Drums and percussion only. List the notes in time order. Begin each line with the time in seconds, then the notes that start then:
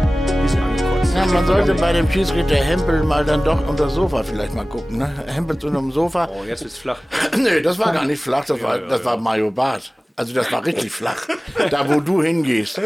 0.03 kick
0.28 shaker
0.53 kick
0.78 shaker
1.03 kick
1.28 shaker
1.53 kick
1.78 shaker
2.03 kick
2.28 shaker
2.53 kick
2.78 shaker
3.03 kick
3.28 shaker
3.53 kick
3.77 shaker
4.03 kick
4.28 shaker
4.53 kick
4.78 shaker
5.03 kick
5.28 shaker
5.53 kick
5.78 shaker
6.03 kick
6.28 shaker
6.53 kick
6.78 shaker
7.03 kick
7.28 shaker
7.53 kick
7.77 shaker
8.03 kick
8.28 shaker
8.53 kick
8.78 shaker
9.03 kick
9.27 shaker
9.53 kick
9.78 shaker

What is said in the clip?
bisschen angekotzt. Ja, man sollte bei dem Schiedsrichter Hempel mal dann doch unter das Sofa vielleicht mal gucken. Ne? Hempel unter dem Sofa. Oh, jetzt wird's flach. Nee, das war gar nicht flach, das war, das war Mario Barth. Also das war richtig flach. Da, wo du hingehst.